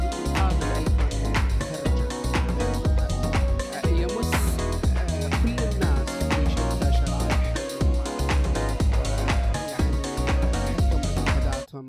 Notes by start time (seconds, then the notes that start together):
Already playing: C#4 D#4 F4 B4 C#5 D#5 F5
0.01 closed hi-hat, tambourine
0.11 G#3 B3 C#4 D#4 F4, open hi-hat
0.25 C#2, muted clean electric guitar stroke, closed hi-hat, tambourine
0.36 D#4 F4 B4 D#5, kick, clap, closed hi-hat, tambourine
0.50 open hi-hat, tambourine, high conga
0.61 G#1 G#3 B3 C#4 D#4 F4 B4 C#5, open hi-hat
0.75 closed hi-hat, tambourine
0.86 G#1, muted clean electric guitar stroke, kick, closed hi-hat, tambourine
0.99 muted clean electric guitar stroke, clap, closed hi-hat, tambourine
1.11 G#1, muted clean electric guitar stroke, open hi-hat
1.24 G#3 B3 C#4 D#4 F4, closed hi-hat, tambourine
1.35 kick, clap, closed hi-hat, tambourine
1.49 G#1, closed hi-hat, tambourine
1.60 C#5, cross-stick, open hi-hat, low conga
1.74 muted clean electric guitar stroke, closed hi-hat, tambourine
1.85 B1 A#3 B3 C#4 D#4 F#4 A#4 B4 C#5 A#5, kick, closed hi-hat, tambourine
1.99 closed hi-hat, tambourine, low conga
2.10 B3 C#4 D#4 F#4, cross-stick, open hi-hat
2.23 B1, muted clean electric guitar stroke, closed hi-hat, tambourine
2.35 D#4 A#4 B4 C#5, kick, clap, closed hi-hat, tambourine
2.49 closed hi-hat, tambourine, high conga
2.60 F#1 A#3 B3 C#4 D#4 F#4 A#4 B4 D#5, open hi-hat
2.74 closed hi-hat, tambourine
2.84 F#1 D#5, muted clean electric guitar stroke, kick, closed hi-hat, tambourine
2.98 muted clean electric guitar stroke, closed hi-hat, tambourine
3.09 F#1, muted clean electric guitar stroke, open hi-hat, high conga
3.23 A#3 B3 C#4 D#4 F#4, closed hi-hat, tambourine, high conga
3.34 C#5, kick, clap, closed hi-hat, tambourine
3.48 F#1, closed hi-hat, tambourine
3.59 cross-stick, open hi-hat
3.72 muted clean electric guitar stroke, closed hi-hat, tambourine
3.83 E2 G#3 B3 D#4 E4 F#4 G#4 B4 D#5, kick, closed hi-hat, tambourine
3.97 closed hi-hat, tambourine, low conga
4.08 G#3 B3 E4 F#4 D#5, open hi-hat
4.22 E2, muted clean electric guitar stroke, closed hi-hat, tambourine
4.33 E4 F#4 G#4 D#5, kick, clap, closed hi-hat, tambourine
4.47 open hi-hat, tambourine, high conga
4.58 E1 G#3 B3 D#4 E4 F#4 G#4 D#5, open hi-hat
4.72 closed hi-hat, tambourine
4.83 B1, muted clean electric guitar stroke, kick, closed hi-hat, tambourine
4.96 muted clean electric guitar stroke, clap, closed hi-hat, tambourine
5.07 E2, muted clean electric guitar stroke, open hi-hat
5.21 closed hi-hat, tambourine
5.33 kick, clap, closed hi-hat, tambourine
5.46 B1, closed hi-hat, tambourine
5.58 D#5, cross-stick, open hi-hat, low conga
5.71 muted clean electric guitar stroke, closed hi-hat, tambourine
5.81 D#2 F#3 A#3 C#4 D#4 F4 F#4 A#4 C#5, kick, closed hi-hat, ride, tambourine
5.96 closed hi-hat, tambourine, low conga
6.07 F#3 A#3 C#4 D#4 F5, cross-stick, open hi-hat, ride
6.20 D#2, muted clean electric guitar stroke, closed hi-hat, tambourine
6.31 D#4 F#4 A#4 D#5, kick, clap, closed hi-hat, ride, tambourine
6.46 closed hi-hat, tambourine, high conga
6.56 A#1 F#3 A#3 C#4 D#4 F4 F#4 A#4 C#5, open hi-hat, ride
6.71 closed hi-hat, tambourine
6.81 A#1 F5, muted clean electric guitar stroke, kick, closed hi-hat, ride, tambourine
6.94 muted clean electric guitar stroke, closed hi-hat, tambourine
7.06 A#1 D#5, muted clean electric guitar stroke, open hi-hat, ride, high conga
7.19 F#3 A#3 C#4 D#4 F4, closed hi-hat, tambourine, high conga
7.31 kick, clap, closed hi-hat, ride, tambourine
7.44 A#1, closed hi-hat, tambourine
7.55 C#4 D#4 F4 B4 C#5 D#5 F5, cross-stick, open hi-hat, ride
7.69 closed hi-hat, tambourine
7.80 C#2 G#3 B3 C#4 D#4 F4, kick, closed hi-hat, ride, tambourine
7.94 closed hi-hat, tambourine
8.05 G#3 B3 C#4 D#4 F4, open hi-hat, ride
8.19 C#2, muted clean electric guitar stroke, closed hi-hat, tambourine
8.30 D#4 F4 B4 C#5, kick, clap, closed hi-hat, ride, tambourine
8.44 open hi-hat, tambourine, high conga
8.55 G#1 G#3 B3 C#4 D#4 F4 B4 D#5, open hi-hat, ride
8.69 closed hi-hat, tambourine
8.80 G#1, muted clean electric guitar stroke, kick, closed hi-hat, ride, tambourine
8.93 muted clean electric guitar stroke, clap, closed hi-hat, tambourine
9.04 G#1 C#5, muted clean electric guitar stroke, open hi-hat, ride
9.18 G#3 B3 C#4 D#4 F4, closed hi-hat, tambourine
9.29 F5, kick, clap, closed hi-hat, ride, tambourine
9.43 G#1, closed hi-hat, tambourine
9.54 D#5 G#5, cross-stick, open hi-hat, ride, low conga
9.68 muted clean electric guitar stroke, closed hi-hat, tambourine
9.79 B1 A#3 B3 C#4 D#4 F#4 A#4 B4 C#5 A#5, kick, closed hi-hat, ride, tambourine
9.93 closed hi-hat, tambourine, low conga
10.04 B3 C#4 D#4 F#4, cross-stick, open hi-hat, ride
10.17 B1, muted clean electric guitar stroke, closed hi-hat, tambourine
10.28 D#4 A#4 B4 D#5, kick, clap, closed hi-hat, ride, tambourine
10.42 closed hi-hat, tambourine, high conga
10.53 F#1 A#3 B3 C#4 D#4 F#4 A#4 B4 C#5, open hi-hat, ride
10.66 closed hi-hat, tambourine
10.78 F#1 F5, muted clean electric guitar stroke, kick, closed hi-hat, ride, tambourine
10.91 muted clean electric guitar stroke, closed hi-hat, tambourine
11.03 F#1 D#5, muted clean electric guitar stroke, open hi-hat, ride, high conga
11.16 A#3 B3 C#4 D#4 F#4, closed hi-hat, tambourine, high conga
11.27 kick, clap, closed hi-hat, ride, tambourine
11.41 F#1, closed hi-hat, tambourine
11.53 C#5, cross-stick, open hi-hat, ride